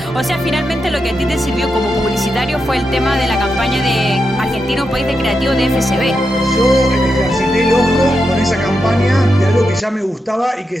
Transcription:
<<
  \new Staff \with { instrumentName = "Violin section" } { \time 12/8 \key g \mixolydian \tempo 4. = 49 d''4 e''8 f''4. g''2. | e''4 g''8 c'''4 b''8 a''4 f''8 d''4. | }
  \new Staff \with { instrumentName = "Violin section" } { \time 12/8 \key g \mixolydian f'4. a'4. g'8 e''8 d''8 g'8 a'8 b'8 | c''2. a'4. g'8 b'8 a'8 | }
  \new Staff \with { instrumentName = "Viola section" } { \clef bass \time 12/8 \key g \mixolydian << { f'1. | e'2. f'2. | } \\ { d16 f16 g16 b16 g16 f16 d16 f16 g16 b16 g16 f16 d16 f16 g16 b16 g16 f16 d16 f16 g16 b16 g16 f16 | c16 e16 g16 c'16 g16 e16 c16 e16 g16 c'16 g16 e16 d16 f16 a16 d'16 a16 f16 d16 f16 g16 b16 g16 f16 | } >> }
  \new Staff \with { instrumentName = "Cello section" } { \clef bass \time 12/8 \key g \mixolydian c,1. | c,2. f,4. g,4. | }
  \new Staff \with { instrumentName = "Double bass section" } { \clef bass \time 12/8 \key g \mixolydian c,1. | c,2. f,,4. g,,4. | }
>>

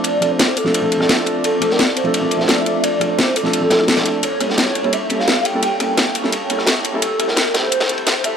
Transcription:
<<
  \new Staff \with { instrumentName = "Soft synth lead" } { \time 4/4 \key f \major \tempo 4 = 172 d''8. c''8. a'2 r8 | a'8. bes'8. c''8 e''2 | d''8. c''8. a'2 r8 | cis''4 cis''4 e''8. f''8. g''8~ |
g''4. r2 r8 | a'8. bes'8. c''2 e''8 | }
  \new Staff \with { instrumentName = "Ambient pad" } { \time 4/4 \key f \major << { <c' f' d''>1~ | <c' f' d''>1~ | <c' f' d''>1 | <bes g' cis''>1~ |
<bes g' cis''>1 | <f d' c''>1 | } \\ { a'1~ | a'1~ | a'1~ | a'1~ |
a'1 | e1 | } >> }
  \new Staff \with { instrumentName = "Felt piano" } { \time 4/4 \key f \major <f a c' d' a'>8 <f a c' d' a'>8 r8. <f a c' d' a'>8 <f a c' d' a'>8 <f a c' d' a'>4~ <f a c' d' a'>16~ | <f a c' d' a'>8 <f a c' d' a'>8 r8. <f a c' d' a'>8 <f a c' d' a'>8 <f a c' d' a'>4~ <f a c' d' a'>16~ | <f a c' d' a'>8 <f a c' d' a'>8 r8. <f a c' d' a'>8 <f a c' d' a'>16 <f a c' d' a'>8. <f a c' d' a'>8. | r8 <g bes cis' e' a'>8 r8. <g bes cis' e' a'>16 r8 <g bes cis' e' a'>8 r8. <g bes cis' e' a'>16 |
r8 <g bes cis' e' a'>8 r8. <g bes cis' e' a'>16 r8 <g bes cis' e' a'>8 r8. <g bes cis' e' a'>16 | r8 <g a c' e' a'>8 r8 <g a c' e' a'>8 r8 <g a c' e' a'>8 r8 <g a c' e' a'>8 | }
  \new DrumStaff \with { instrumentName = "Drums" } \drummode { \time 4/4 <hh cymr>8 <hh cymr ss>8 <hh cymr sn>8 <hho cymr>16 sn16 <hh cymr>8 <hh cymr>16 <ss sn>16 <hh cymr sn>8 <hh cymr>8 | <hh cymr>8 <hh cymr ss>16 sn16 <hh cymr sn>16 sn16 <hh cymr>16 cymr16 <hh cymr>8 <hh cymr>16 sn16 <hh cymr sn>16 ss16 <hh cymr>8 | <hh cymr>8 <hh cymr ss>8 <hh cymr sn>8 <hho cymr>16 sn16 <hh cymr>8 <hh cymr sn>16 ss16 <hh cymr sn>16 <cymr sn>16 <hh cymr>8 | <hh cymr>8 <hh cymr ss>16 sn16 <hh cymr sn>16 sn16 <hh cymr>16 cymr16 <hh cymr>8 <hh cymr>16 sn16 <hh cymr sn>16 ss16 <hh cymr>8 |
<hh cymr>8 <hh cymr ss>8 <hh cymr sn>8 <hho cymr>16 sn16 <hh cymr>8 <hh cymr>16 <ss sn>16 <hh cymr sn>8 <hh cymr>8 | <hh cymr>8 <hh cymr ss>16 sn16 <hh cymr sn>16 sn16 <hh cymr sn>8 <hh cymr>16 <cymr sn>16 hh16 cymr16 <hh cymr sn>16 ss16 <hh cymr>8 | }
>>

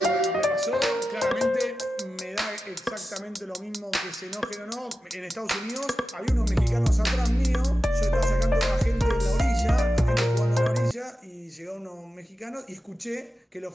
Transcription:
<<
  \new Staff \with { instrumentName = "Grand piano" } { \time 4/4 \key f \mixolydian \tempo 4 = 154 f''8. ees''16 d''8. c''16 bes'4 c''8 c''8 | r1 | r1 | r1 |
r1 | d''8. c''16 c''8. d''16 c''4 bes'4 | f''8. ees''16 d''8. c''16 bes'4 c''8 c''8 | }
  \new Staff \with { instrumentName = "808-style bass" } { \clef bass \time 4/4 \key f \mixolydian r1 | r1 | r1 | r1 |
bes,,8. bes,8. bes,,2~ bes,,8 | f,,2~ f,,8 f,,8 f,,4 | bes,,8 d,16 bes,,8. bes,2~ bes,8 | }
  \new DrumStaff \with { instrumentName = "Drums" } \drummode { \time 4/4 hh8 hh8 hh8 hh8 <hc hh>8 hh8 hh16 ss16 hh8 | hh8 hh8 hh8 hh8 <hc hh>8 hh8 hh16 ss16 hho8 | hh8 hh8 hh8 hh8 <hc hh>8 hh8 hh16 ss16 hh8 | hh8 hh8 hh8 hh8 \tuplet 3/2 { <hc hh>16 r16 r16 hh16 hh16 hh16 } <hh ss>16 ss16 hh8 |
<hh bd>8 hh16 bd16 hh8 <hh bd>8 <hc hh>8 hh8 hh16 ss16 hh8 | hh8 hh8 hh8 hh8 <hc hh>8 <hh bd>8 <hh bd>16 ss16 hho8 | <hh bd>8 hh16 bd16 hh8 <hh bd>8 <hc hh>8 hh8 hh16 ss16 hh8 | }
>>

